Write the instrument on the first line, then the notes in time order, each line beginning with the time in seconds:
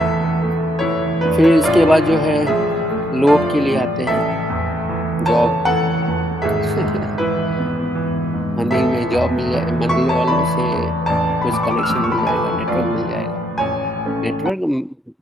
grand piano
Already playing: A1 E2 E5 F#5
0.00 E3 A4
0.42 A3
0.79 E4 C#5
0.83 E3
1.21 E2 D4 B4
1.44 E4 C#5
1.64 A1 F4 D5
2.09 A2
2.47 F3 G#4 E5
2.90 A3
3.27 F3 F4 D5
3.71 A2
4.07 A1 A4 E5
4.50 E2
4.89 E3
5.26 A3 C#5 A5
5.65 E3 A4 F#5
6.08 E2
6.42 G#1 G#4 E5
6.84 G#2
7.18 E3 E4 B4
7.59 B3
7.95 E3
8.34 G#2
8.71 A1 A4 E5
9.13 E2
9.54 E3
9.89 A3 E5 C#6
10.09 C#5 A5
10.28 E3 D5 B5
10.72 E2
11.06 A1 D5 A5
11.42 B5
11.50 A2 D6
11.63 C#6
11.71 D6
11.79 E6
11.83 F6
11.90 F3 E6
11.96 D6
12.04 C#6
12.12 B5
12.18 A5
12.27 B4 G#5
12.31 A3
12.68 F3 F4 D5
13.15 A2
13.58 A1 C#5 G#5
14.06 A3 C#4
14.46 F#5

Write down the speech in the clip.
फिर इसके बाद जो है लोभ के लिए आते हैं। जॉब। मंदिर में जॉब मिल जाए, मंदिर वालों से कुछ कनेक्शन मिल जाएगा नेटवर्क मिल जाएगा। नेटवर्क